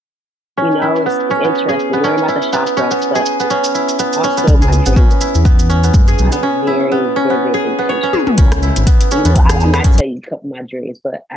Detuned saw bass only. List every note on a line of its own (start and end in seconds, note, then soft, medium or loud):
4.47 4.80 C#2 loud
4.86 4.94 G#1 medium
5.35 5.90 E2 loud
5.94 6.13 F#2 medium
6.18 6.29 B1 medium
8.38 8.71 C#2 loud
8.76 8.84 G#1 medium
9.25 9.80 E2 loud
9.84 10.01 F#2 medium